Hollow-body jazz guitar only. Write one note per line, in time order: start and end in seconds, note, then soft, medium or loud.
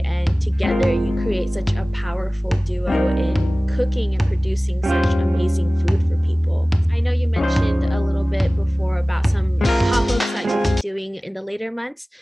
0.00 0.62 F3 medium
0.00 0.63 C#4 medium
0.00 0.65 D#4 soft
0.00 0.66 C5 medium
0.63 2.87 G#3 medium
0.63 2.88 C4 medium
0.68 2.89 F4 medium
0.68 2.90 A#4 medium
2.87 4.82 G3 medium
2.87 4.83 C4 medium
2.92 4.85 D#4 medium
2.92 4.86 A#4 medium
4.83 7.35 G3 medium
4.83 7.36 C#4 medium
4.89 7.38 F4 medium
4.89 7.39 C5 medium
7.36 9.59 F3 medium
7.36 9.61 C#4 medium
7.41 9.62 D#4 medium
7.41 9.63 C5 medium
9.61 10.43 G#3 medium
9.61 10.45 C4 medium
9.66 10.46 F4 medium
9.66 10.48 A#4 medium
10.44 10.81 G#3 medium
10.44 10.81 C4 medium
10.50 10.81 F4 medium
10.50 10.81 G#4 medium